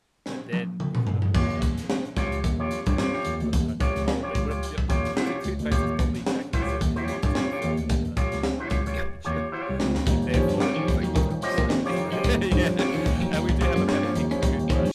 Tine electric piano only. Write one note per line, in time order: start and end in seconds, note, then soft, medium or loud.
1.35 1.72 D#2 loud
2.17 2.40 C#2 medium
2.44 2.68 D#2 medium
2.87 2.97 G2 medium
3.26 3.39 D#2 medium
3.42 3.52 D2 medium
3.53 3.67 D#2 medium
3.96 4.06 C#2 medium
4.35 4.59 C#2 medium
4.78 4.83 D#2 soft
4.90 5.03 D#2 medium
5.45 5.58 C#2 medium
5.60 5.70 D2 medium
5.72 6.09 D#2 medium
6.53 6.77 C#2 medium
6.81 7.05 D#2 medium
7.23 7.34 G2 medium
7.64 7.76 D#2 loud
7.79 7.89 D2 medium
7.90 8.03 D#2 medium
8.34 8.43 C#2 medium
8.71 8.95 C#2 medium
9.15 9.20 D#2 soft
9.27 9.39 D#2 medium
9.69 9.79 C2 medium
9.81 9.94 C#2 loud
9.96 10.06 D2 medium
10.07 10.44 D#2 loud
10.50 10.60 G2 medium
10.89 11.12 D#2 medium
11.16 11.29 D#3 loud
11.43 11.49 D#3 medium
11.58 11.69 D#3 medium
12.24 12.38 D#2 loud
12.52 12.65 G2 medium
12.94 12.99 D#2 soft
13.06 13.20 D#2 medium
13.33 13.57 D#2 medium
13.76 13.87 F#2 medium
13.87 14.11 G2 medium
14.16 14.29 D#2 loud
14.43 14.80 D#2 loud
14.85 14.91 G2 medium